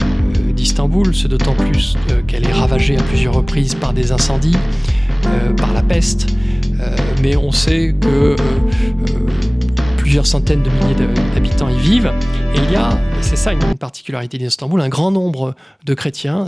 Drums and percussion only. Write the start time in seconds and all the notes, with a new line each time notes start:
0.00 snare, closed hi-hat
0.19 kick
0.35 kick, closed hi-hat
0.70 closed hi-hat
1.05 closed hi-hat
1.40 snare, closed hi-hat
1.59 closed hi-hat
1.74 kick, closed hi-hat
1.95 snare
2.09 kick, closed hi-hat
2.44 snare, closed hi-hat
2.63 kick
2.79 kick, closed hi-hat
2.99 snare, closed hi-hat
3.14 kick
3.33 kick, closed hi-hat
3.49 closed hi-hat
3.70 snare
3.84 closed hi-hat
4.03 closed hi-hat
4.18 snare, closed hi-hat
4.53 snare, closed hi-hat
4.72 closed hi-hat
4.88 kick, closed hi-hat
5.09 snare
5.23 snare, closed hi-hat
5.58 snare, closed hi-hat
5.77 kick
5.93 kick, closed hi-hat
6.28 closed hi-hat
6.63 closed hi-hat
6.97 snare, closed hi-hat
7.17 closed hi-hat
7.32 kick, closed hi-hat
7.53 snare
7.68 kick, closed hi-hat
8.03 snare, closed hi-hat
8.22 kick
8.38 snare, closed hi-hat
8.57 kick
8.72 kick, closed hi-hat
9.07 closed hi-hat
9.28 snare
9.42 closed hi-hat
9.61 closed hi-hat
9.77 snare, closed hi-hat
10.12 closed hi-hat
10.32 closed hi-hat
10.47 kick, closed hi-hat
10.68 snare
10.82 snare, closed hi-hat
11.16 snare, closed hi-hat
11.36 kick
11.51 kick, closed hi-hat
11.86 closed hi-hat
12.21 closed hi-hat
12.56 snare, closed hi-hat
12.76 closed hi-hat
12.91 kick, closed hi-hat
13.12 snare
13.26 kick, closed hi-hat
13.61 snare, closed hi-hat